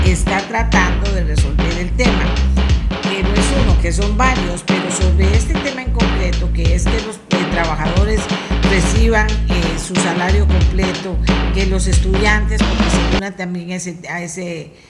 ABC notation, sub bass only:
X:1
M:4/4
L:1/16
Q:"Swing 16ths" 1/4=91
K:Am
V:1 name="Sub bass" clef=bass
A,,, z2 A,,,6- A,,, E,,, A,,,3 C,,2 | A,,, z2 A,,,6- A,,, E,,, z3 D,,2 | A,,, z2 A,,,6- A,,, z3 E,,, E,,,2 | A,,, z2 A,,,6- A,,, E,,, z3 D,,2 |
A,,, z2 A,,,6- A,,, A,,,3 A,,,3 |]